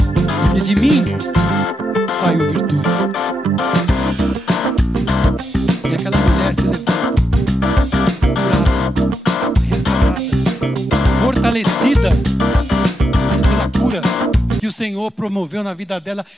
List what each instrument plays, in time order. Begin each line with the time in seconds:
Already playing: tonewheel organ G4 C5 F5 A5
0.00 tonewheel organ G2 D3, muted slap bass stroke, muted clean electric guitar stroke, kick
0.15 slap bass G1, clean electric guitar F3, tonewheel organ A3 C4 F4, snare
0.29 tonewheel organ G2 D3, overdriven electric guitar C4 F4 A4 C5, muted clean electric guitar stroke, closed hi-hat
0.45 slap bass C2, clean electric guitar F3, tonewheel organ A3 C4 F4, kick
0.59 clean electric guitar G3, tonewheel organ C4 F4, open hi-hat
0.76 slap bass D2
0.89 clean electric guitar F3, tonewheel organ C4 F4, snare, closed hi-hat
1.05 tonewheel organ G2 D3, slap bass G2, closed hi-hat
1.19 tonewheel organ C4 F4, muted clean electric guitar stroke, closed hi-hat
1.35 slap bass G#1, clean electric guitar F3, overdriven electric guitar C4 F4 A4 C5, snare
1.49 tonewheel organ G2 D3 E5, clean electric guitar G3, overdriven electric guitar C4 F4 A4 C5
1.65 tonewheel organ C4 F4
1.79 tonewheel organ A3 C4 F4, muted clean electric guitar stroke
1.95 clean electric guitar G3, tenor saxophone A4
2.08 overdriven electric guitar C4 F4 A4 C5
2.25 clean electric guitar F3, tonewheel organ A3 C4 F4
2.39 tonewheel organ G2 D3, tenor saxophone A4, muted clean electric guitar stroke
2.55 clean electric guitar G3, tonewheel organ A3 C4 F4
2.69 tonewheel organ G2 D3, muted clean electric guitar stroke
2.84 clean electric guitar F3, tonewheel organ A3 C4 F4, overdriven electric guitar C4 F4 A4 D5
2.99 clean electric guitar G3, tonewheel organ C4 F4
3.14 overdriven electric guitar C4 F4 A4 D5
3.29 tonewheel organ C4 F4
3.45 tonewheel organ G2 D3, clean electric guitar G3
3.58 overdriven electric guitar C4 F4 A4 D5, tonewheel organ C4 F4, muted clean electric guitar stroke
3.75 clean electric guitar F3, snare
3.88 slap bass C2, tonewheel organ C3 G3, overdriven electric guitar A#3 D4 E4 C5, clean electric guitar C4, kick, crash
4.05 tonewheel organ D4 E4
4.19 slap bass C2, tonewheel organ A#3 D4 E4, muted clean electric guitar stroke, closed hi-hat
4.35 clean electric guitar A#3, closed hi-hat
4.48 overdriven electric guitar A#3 D4 E4 C5, snare, closed hi-hat
4.64 tonewheel organ A#3 D4 E4, clean electric guitar C4
4.78 slap bass A#1, muted clean electric guitar stroke, kick, closed hi-hat
4.95 tonewheel organ C3 G3, clean electric guitar A#3, snare
5.08 slap bass C2, overdriven electric guitar A#3 D4 E4 C5, muted clean electric guitar stroke, closed hi-hat
5.24 tonewheel organ A#3 D4 E4, clean electric guitar A#3, kick
5.39 clean electric guitar C4, open hi-hat
5.54 slap bass C2, tonewheel organ C3 G3
5.68 clean electric guitar A#3, snare, closed hi-hat
5.84 slap bass C3, tonewheel organ A#3 D4 E4, closed hi-hat
5.98 tonewheel organ C3 G3, muted clean electric guitar stroke, closed hi-hat
6.13 slap bass C#2, clean electric guitar A#3, tonewheel organ A#3 D4 E4, overdriven electric guitar A#3 D4 E4 C5, snare
6.27 slap bass C2, tonewheel organ C3 G3, overdriven electric guitar A#3 D4 E4 C5, clean electric guitar C4, kick, closed hi-hat
6.44 tonewheel organ D4 E4
6.58 slap bass C2, tonewheel organ A#3 D4 E4, muted clean electric guitar stroke, closed hi-hat
6.73 clean electric guitar A#3, closed hi-hat
6.87 overdriven electric guitar A#3 D4 E4 C5, snare, closed hi-hat
7.03 tonewheel organ A#3 D4 E4, clean electric guitar C4
7.17 slap bass A#1, muted clean electric guitar stroke, kick, closed hi-hat
7.33 tonewheel organ C3 G3, clean electric guitar A#3, kick, snare
7.47 slap bass C2, muted clean electric guitar stroke, closed hi-hat
7.62 clean electric guitar A#3, tonewheel organ A#3 D4 E4, overdriven electric guitar A#3 D4 E4 D5
7.77 clean electric guitar C4, kick, open hi-hat
7.92 slap bass C2, tonewheel organ C3 G3, overdriven electric guitar A#3 D4 E4 D5
8.07 snare, closed hi-hat
8.21 slap bass C3, tonewheel organ A#3 D4 E4, clean electric guitar A#3, kick, closed hi-hat
8.36 tonewheel organ C3 G3, overdriven electric guitar A#3 D4 E4 D5, muted clean electric guitar stroke, closed hi-hat
8.52 slap bass C#2, clean electric guitar G3, tonewheel organ A#3 D4 E4, snare
8.66 slap bass C2, tonewheel organ C3 G3, overdriven electric guitar A#3 D4 E4 C5, clean electric guitar C4, kick, closed hi-hat
8.82 tonewheel organ D4 E4
8.96 slap bass C2, tonewheel organ A#3 D4 E4, muted clean electric guitar stroke, closed hi-hat
9.12 clean electric guitar A#3, closed hi-hat
9.26 overdriven electric guitar A#3 D4 E4 C5, snare, closed hi-hat
9.41 tonewheel organ A#3 D4 E4, clean electric guitar C4
9.55 slap bass A#1, muted clean electric guitar stroke, kick, closed hi-hat
9.71 tonewheel organ C3 G3, clean electric guitar A#3, snare
9.85 slap bass C2, overdriven electric guitar A#3 D4 E4 C5, muted clean electric guitar stroke, closed hi-hat
10.01 tonewheel organ A#3 D4 E4, clean electric guitar A#3, kick
10.16 clean electric guitar C4, open hi-hat
10.32 slap bass C2, tonewheel organ C3 G3
10.46 clean electric guitar A#3, snare, closed hi-hat
10.61 slap bass C3, tonewheel organ A#3 D4 E4
10.75 tonewheel organ C3 G3, muted clean electric guitar stroke, closed hi-hat
10.91 slap bass C#2, tonewheel organ A#3 D4 E4, clean electric guitar A#3, overdriven electric guitar A#3 D4 E4 C5, snare
11.05 slap bass C2, tonewheel organ C3 G3, overdriven electric guitar A#3 D4 E4 C5, clean electric guitar C4, kick, closed hi-hat
11.21 tonewheel organ D4 E4
11.35 slap bass C2, tonewheel organ A#3 D4 E4, muted clean electric guitar stroke, closed hi-hat
11.51 clean electric guitar A#3, closed hi-hat
11.65 overdriven electric guitar A#3 D4 E4 C5, snare, closed hi-hat
11.81 tonewheel organ A#3 D4 E4, clean electric guitar C4
11.95 slap bass A#1, tenor saxophone A#4, muted clean electric guitar stroke, kick, closed hi-hat
12.11 tonewheel organ C3 G3, clean electric guitar A#3, kick, snare
12.25 slap bass C2, muted clean electric guitar stroke, closed hi-hat
12.40 clean electric guitar A#3, tonewheel organ A#3 D4 E4, overdriven electric guitar A#3 D4 E4 D5
12.55 clean electric guitar C4, kick, open hi-hat
12.70 slap bass C2, tonewheel organ C3 G3, overdriven electric guitar A#3 D4 E4 D5
12.84 snare, closed hi-hat
13.00 slap bass C3, clean electric guitar A#3, tonewheel organ A#3 D4 E4, kick, closed hi-hat
13.14 slap bass C2, tonewheel organ C3 G3, overdriven electric guitar A#3 D4 E4 D5, muted clean electric guitar stroke, kick, closed hi-hat
13.30 slap bass C#2, clean electric guitar G3, tonewheel organ A#3 D4 E4, snare
13.44 slap bass C2, tonewheel organ C3 G3, overdriven electric guitar A#3 D4 E4 C5, clean electric guitar C4, kick, closed hi-hat
13.60 tonewheel organ D4 E4
13.74 slap bass C2, tonewheel organ A#3 D4 E4, muted clean electric guitar stroke, closed hi-hat
13.90 clean electric guitar A#3, closed hi-hat
14.03 overdriven electric guitar A#3 D4 E4 C5, snare, closed hi-hat
14.20 tonewheel organ A#3 D4 E4, clean electric guitar C4
14.33 slap bass A#1, muted clean electric guitar stroke, kick, closed hi-hat
14.50 tonewheel organ C3 G3, clean electric guitar A#3, snare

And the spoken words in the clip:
Porque de mim saiu virtude. E aquela mulher se levanta, curada, restaurada, fortalecida pela cura que o Senhor promoveu na vida dela.